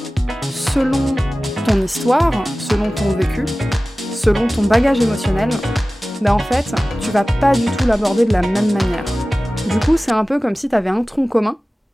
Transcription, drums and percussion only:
0.05 closed hi-hat, shaker
0.17 kick, closed hi-hat, shaker
0.30 closed hi-hat
0.42 open hi-hat, shaker
0.56 shaker
0.67 kick, clap, closed hi-hat, shaker
0.80 cowbell
0.93 open hi-hat, shaker
1.06 closed hi-hat, shaker
1.18 kick, closed hi-hat, shaker
1.32 closed hi-hat
1.44 open hi-hat, shaker
1.58 shaker
1.69 kick, clap, closed hi-hat, shaker
1.95 open hi-hat, shaker
2.08 closed hi-hat, shaker
2.20 kick, closed hi-hat, shaker
2.33 closed hi-hat
2.46 open hi-hat, shaker
2.59 shaker
2.71 kick, clap, closed hi-hat, shaker
2.84 cowbell
2.97 open hi-hat, shaker
3.09 closed hi-hat, shaker
3.22 kick, closed hi-hat, shaker
3.35 closed hi-hat
3.47 open hi-hat, shaker
3.61 shaker
3.73 kick, clap, closed hi-hat, shaker
3.86 open hi-hat
3.98 open hi-hat, shaker
4.11 closed hi-hat, shaker
4.24 kick, closed hi-hat, shaker
4.37 closed hi-hat
4.49 open hi-hat, shaker
4.63 shaker
4.74 kick, clap, closed hi-hat, shaker
4.87 cowbell
5.00 open hi-hat, shaker
5.13 closed hi-hat, shaker
5.25 kick, closed hi-hat, shaker
5.39 closed hi-hat
5.51 open hi-hat, shaker
5.63 cowbell, shaker
5.76 kick, clap, closed hi-hat, shaker
5.89 open hi-hat
6.02 open hi-hat, shaker
6.15 closed hi-hat, shaker
6.27 kick, closed hi-hat, shaker
6.40 closed hi-hat
6.52 open hi-hat, shaker
6.65 closed hi-hat, shaker
6.78 kick, clap, closed hi-hat, shaker
6.91 closed hi-hat, cowbell
7.03 open hi-hat, shaker
7.16 closed hi-hat, shaker
7.28 kick, closed hi-hat, shaker
7.41 closed hi-hat
7.54 open hi-hat, shaker
7.67 shaker
7.79 kick, clap, closed hi-hat, shaker
7.92 open hi-hat
8.05 open hi-hat, shaker
8.18 closed hi-hat, shaker
8.30 kick, closed hi-hat, shaker
8.43 closed hi-hat
8.55 open hi-hat, shaker
8.69 shaker
8.81 kick, clap, closed hi-hat, shaker
8.94 cowbell
9.07 open hi-hat, shaker
9.20 shaker
9.32 kick, closed hi-hat, shaker
9.45 closed hi-hat
9.57 open hi-hat, shaker
9.71 shaker
9.82 kick, clap, closed hi-hat, shaker

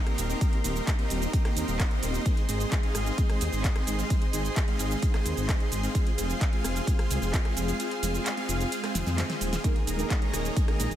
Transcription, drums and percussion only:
0.07 cross-stick, closed hi-hat
0.18 open hi-hat, cabasa
0.30 closed hi-hat, cabasa
0.41 kick, closed hi-hat, cabasa
0.53 closed hi-hat
0.64 open hi-hat, cabasa
0.76 closed hi-hat, cabasa
0.87 kick, clap, closed hi-hat, cabasa
0.99 closed hi-hat
1.10 open hi-hat, cabasa
1.22 closed hi-hat, cabasa
1.33 kick, closed hi-hat, cabasa
1.45 cross-stick, clap, closed hi-hat
1.57 open hi-hat, cabasa
1.68 closed hi-hat, cabasa
1.80 kick, cross-stick, clap, closed hi-hat, cabasa
1.91 closed hi-hat
2.03 open hi-hat, cabasa
2.14 closed hi-hat, cabasa
2.26 kick, closed hi-hat, cabasa
2.37 closed hi-hat
2.49 open hi-hat, cabasa
2.60 closed hi-hat, cabasa
2.72 kick, clap, closed hi-hat, cabasa
2.83 closed hi-hat
2.95 cross-stick, open hi-hat, cabasa
3.06 closed hi-hat, cabasa
3.18 kick, closed hi-hat, cabasa
3.30 cross-stick, closed hi-hat
3.41 open hi-hat, cabasa
3.53 closed hi-hat, cabasa
3.64 kick, clap, closed hi-hat, cabasa
3.76 cross-stick, closed hi-hat
3.87 open hi-hat, cabasa
3.99 closed hi-hat, cabasa
4.10 kick, closed hi-hat, cabasa
4.22 closed hi-hat
4.33 open hi-hat, cabasa
4.45 closed hi-hat, cabasa
4.56 kick, clap, closed hi-hat, cabasa
4.68 closed hi-hat
4.79 open hi-hat, cabasa
4.91 closed hi-hat, cabasa
5.02 kick, closed hi-hat, cabasa
5.14 cross-stick, clap, closed hi-hat
5.26 open hi-hat, cabasa
5.37 closed hi-hat, cabasa
5.49 kick, cross-stick, clap, closed hi-hat, cabasa
5.60 closed hi-hat
5.72 open hi-hat, cabasa
5.83 closed hi-hat, cabasa
5.95 kick, closed hi-hat, cabasa
6.07 closed hi-hat
6.18 open hi-hat, cabasa
6.30 closed hi-hat, cabasa
6.41 kick, clap, closed hi-hat, cabasa
6.53 closed hi-hat
6.64 cross-stick, open hi-hat, cabasa
6.76 closed hi-hat, cabasa
6.87 kick, closed hi-hat, cabasa
6.99 cross-stick, closed hi-hat
7.11 open hi-hat, cabasa
7.22 closed hi-hat, cabasa
7.33 kick, clap, closed hi-hat, cabasa
7.45 cross-stick, closed hi-hat
7.57 open hi-hat, cabasa
7.68 closed hi-hat, cabasa
7.80 closed hi-hat, cabasa
7.91 closed hi-hat
8.03 open hi-hat, cabasa
8.14 closed hi-hat, cabasa
8.26 clap, closed hi-hat, cabasa
8.37 closed hi-hat
8.49 open hi-hat, cabasa
8.61 closed hi-hat, cabasa
8.72 closed hi-hat, cabasa
8.84 cross-stick, clap, closed hi-hat
8.95 snare, open hi-hat, cabasa
9.07 snare, closed hi-hat, cabasa
9.18 snare, clap, closed hi-hat, cabasa
9.30 snare, closed hi-hat
9.41 open hi-hat, cabasa
9.53 snare, closed hi-hat, cabasa
9.64 kick, closed hi-hat, cabasa
9.76 closed hi-hat
9.87 open hi-hat, cabasa
9.99 closed hi-hat, cabasa
10.10 kick, clap, closed hi-hat, cabasa
10.22 closed hi-hat
10.33 cross-stick, open hi-hat, cabasa
10.45 closed hi-hat, cabasa
10.56 kick, closed hi-hat, cabasa
10.68 cross-stick, closed hi-hat
10.80 open hi-hat, cabasa
10.91 closed hi-hat, cabasa

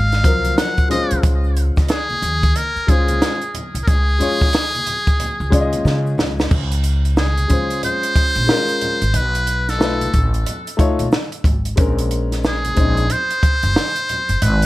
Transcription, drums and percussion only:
0.12 snare, closed hi-hat, shaker
0.24 kick, closed hi-hat, shaker
0.45 closed hi-hat, high conga, shaker
0.58 snare, closed hi-hat, shaker
0.78 kick, closed hi-hat, shaker
0.91 closed hi-hat, high conga, low conga, shaker
1.11 closed hi-hat, shaker
1.23 kick, closed hi-hat, shaker
1.44 shaker
1.56 closed hi-hat, shaker
1.76 kick, snare, closed hi-hat, shaker
1.88 snare, closed hi-hat, shaker
2.09 high conga, shaker
2.21 closed hi-hat, low conga, shaker
2.43 kick, closed hi-hat, shaker
2.55 closed hi-hat, high conga, shaker
2.76 shaker
2.88 kick, closed hi-hat, shaker
3.08 closed hi-hat, high conga, shaker
3.21 snare, closed hi-hat, shaker
3.42 closed hi-hat, shaker
3.54 closed hi-hat, high conga, low conga, shaker
3.75 closed hi-hat, shaker
3.87 kick, closed hi-hat, shaker
4.09 shaker
4.21 closed hi-hat, shaker
4.41 kick, snare, closed hi-hat, shaker
4.53 snare, closed hi-hat, shaker
4.75 closed hi-hat, high conga, shaker
4.87 closed hi-hat, low conga, shaker
5.07 kick, closed hi-hat, shaker
5.20 closed hi-hat, high conga, low conga, shaker
5.40 shaker
5.52 kick, closed hi-hat, shaker
5.73 closed hi-hat, high conga, shaker
5.86 snare, shaker
6.06 shaker
6.19 snare, high conga, low conga, shaker
6.39 snare, shaker
6.51 kick, crash, shaker
6.72 closed hi-hat, shaker
6.84 closed hi-hat, shaker
7.05 closed hi-hat, shaker
7.17 snare, shaker
7.38 closed hi-hat, high conga, shaker
7.50 kick, closed hi-hat, low conga, shaker
7.70 closed hi-hat, shaker
7.83 closed hi-hat, low conga, shaker
8.03 closed hi-hat, shaker
8.15 kick, closed hi-hat, shaker
8.35 closed hi-hat, high conga, shaker
8.49 snare, shaker
8.69 closed hi-hat, shaker
8.81 closed hi-hat, low conga, shaker
9.02 closed hi-hat, shaker
9.14 closed hi-hat, shaker
9.35 closed hi-hat, shaker
9.47 closed hi-hat, shaker
9.69 snare, closed hi-hat, shaker
9.81 snare, shaker
10.01 closed hi-hat, high conga, shaker
10.13 kick, closed hi-hat, low conga, shaker
10.34 closed hi-hat, shaker
10.46 closed hi-hat, low conga, shaker
10.67 closed hi-hat, shaker
10.79 kick, closed hi-hat, shaker
10.99 closed hi-hat, high conga, shaker
11.12 snare, shaker
11.32 closed hi-hat, shaker
11.44 kick, closed hi-hat, low conga, shaker
11.65 closed hi-hat, shaker
11.77 kick, closed hi-hat, shaker
11.98 closed hi-hat, shaker
12.11 closed hi-hat, shaker
12.32 snare, closed hi-hat, shaker
12.44 snare, shaker
12.65 closed hi-hat, high conga, shaker
12.77 kick, closed hi-hat, low conga, shaker
12.97 closed hi-hat, shaker
13.10 closed hi-hat, low conga, shaker
13.31 closed hi-hat, shaker
13.43 kick, closed hi-hat, shaker
13.63 closed hi-hat, high conga, shaker
13.76 snare, shaker
13.96 closed hi-hat, shaker
14.09 closed hi-hat, low conga, shaker
14.29 closed hi-hat, shaker
14.42 closed hi-hat, shaker

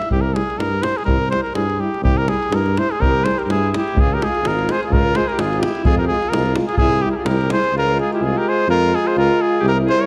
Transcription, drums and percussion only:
0.02 davul high
0.11 davul low
0.36 davul high
0.50 davul high
0.60 davul high
0.83 davul high
0.98 davul high
1.08 davul low
1.32 davul high
1.46 davul high
1.55 davul high
1.70 davul high
1.94 davul high
2.05 davul low
2.28 davul high
2.43 davul high
2.52 davul high
2.66 davul high
2.77 davul high
2.91 davul high
3.02 davul low
3.26 davul high
3.39 davul high
3.50 davul high
3.74 davul high
3.88 davul high
3.97 davul low
4.22 davul high
4.35 davul high
4.45 davul high
4.59 davul high
4.69 davul high
4.83 davul high
4.93 davul low
5.15 davul high
5.29 davul high
5.39 davul high
5.53 davul high
5.63 davul high
5.75 davul high
5.85 davul low
6.22 davul high
6.33 davul high
6.46 davul high
6.56 davul high
6.69 davul high
6.77 davul low
6.92 davul high
7.26 davul high
7.41 davul high
7.50 davul high
7.64 davul high

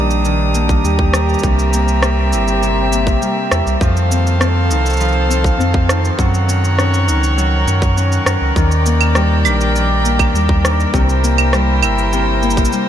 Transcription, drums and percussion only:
0.10 shaker
0.25 shaker
0.55 shaker
0.69 kick, shaker
0.85 shaker
0.99 kick
1.13 cross-stick, shaker
1.29 shaker
1.34 shaker
1.39 shaker
1.43 kick, shaker
1.59 shaker
1.73 shaker
1.88 shaker
2.03 cross-stick, shaker
2.33 shaker
2.48 shaker
2.63 shaker
2.93 shaker
3.07 kick, shaker
3.22 shaker
3.51 cross-stick, shaker
3.67 shaker
3.81 kick, shaker
3.97 shaker
4.12 shaker
4.27 shaker
4.41 cross-stick, shaker
4.71 shaker
4.86 shaker
4.90 shaker
4.93 shaker
4.97 shaker
5.01 shaker
5.08 shaker
5.12 shaker
5.31 shaker
5.44 kick, shaker
5.61 shaker
5.74 kick
5.89 cross-stick, shaker
6.05 shaker
6.19 kick, shaker
6.34 shaker
6.49 shaker
6.64 shaker
6.79 cross-stick, shaker
6.94 shaker
7.09 shaker
7.24 shaker
7.38 shaker
7.68 shaker
7.82 kick, shaker
7.98 shaker
8.12 shaker
8.26 cross-stick, shaker
8.56 kick, shaker
8.71 shaker
8.86 shaker
9.01 claves, shaker
9.15 cross-stick, shaker
9.45 claves, shaker
9.61 shaker
9.76 shaker
10.05 shaker
10.19 kick, claves, shaker
10.35 shaker
10.49 kick
10.65 cross-stick, shaker
10.80 shaker
10.94 kick, shaker
11.09 shaker
11.24 shaker
11.38 claves, shaker
11.53 cross-stick, shaker
11.83 claves, shaker
11.98 shaker
12.13 shaker
12.43 shaker
12.50 shaker
12.57 kick, shaker
12.65 shaker
12.72 shaker

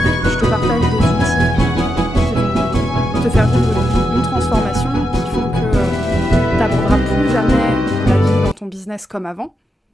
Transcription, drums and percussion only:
0.04 snare
0.23 snare
0.42 concert bass drum, snare
0.62 snare
0.81 snare
1.00 concert bass drum, snare
1.19 snare
1.39 snare
1.58 concert bass drum, snare
1.77 snare
1.96 snare
2.16 concert bass drum, snare
2.55 snare
2.74 concert bass drum, snare
3.14 snare
3.34 concert bass drum, snare
3.94 concert bass drum, snare
4.54 concert bass drum, snare
5.14 concert bass drum, snare
5.73 concert bass drum, snare, crash
6.32 concert bass drum, snare
6.70 snare
6.89 concert bass drum, snare
7.29 snare
7.48 concert bass drum, snare
7.86 snare
8.06 concert bass drum, snare
8.26 snare
8.45 snare

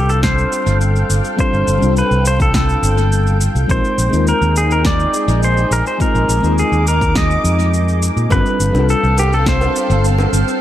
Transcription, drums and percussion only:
0.09 shaker
0.23 kick, snare, shaker
0.38 shaker
0.52 shaker
0.67 shaker
0.81 shaker
0.96 shaker
1.10 shaker
1.24 shaker
1.39 kick, shaker
1.54 shaker
1.68 shaker
1.83 shaker
1.97 shaker
2.11 shaker
2.25 shaker
2.40 kick, shaker
2.54 kick, snare, shaker
2.69 shaker
2.83 shaker
2.98 shaker
3.12 shaker
3.27 shaker
3.41 shaker
3.56 shaker
3.69 kick, shaker
3.85 shaker
3.98 shaker
4.13 shaker
4.27 shaker
4.42 shaker
4.56 shaker
4.71 shaker
4.85 kick, snare, shaker
5.00 shaker
5.14 shaker
5.29 shaker
5.43 shaker
5.57 shaker
5.72 shaker
5.86 shaker
6.00 kick, shaker
6.15 shaker
6.29 shaker
6.44 shaker
6.58 shaker
6.73 shaker
6.87 shaker
7.01 kick, shaker
7.15 kick, snare, shaker
7.31 shaker
7.45 shaker
7.60 shaker
7.74 shaker
7.88 shaker
8.02 shaker
8.17 shaker
8.30 kick, high bongo, shaker
8.46 shaker
8.60 shaker
8.75 high bongo, shaker
8.89 shaker
9.04 shaker
9.18 high bongo, shaker
9.33 shaker
9.46 kick, snare, shaker
9.61 high bongo, shaker
9.76 shaker
9.90 shaker
10.04 shaker
10.18 high bongo, shaker
10.33 shaker
10.48 shaker

